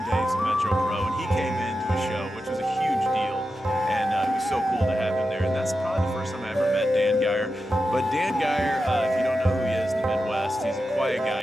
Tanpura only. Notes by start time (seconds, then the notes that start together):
Already playing: G2 C3
0.01 C2
0.61 G2
1.17 C3
1.78 C3
2.35 C2
2.94 G2
3.50 C3
4.10 C3
4.69 C2
5.27 G2
5.40 G2
5.97 C3
6.53 C3
7.10 C2
7.68 G2
8.26 C3
8.85 C3
9.40 C2
9.98 G2
10.56 C3
11.11 C3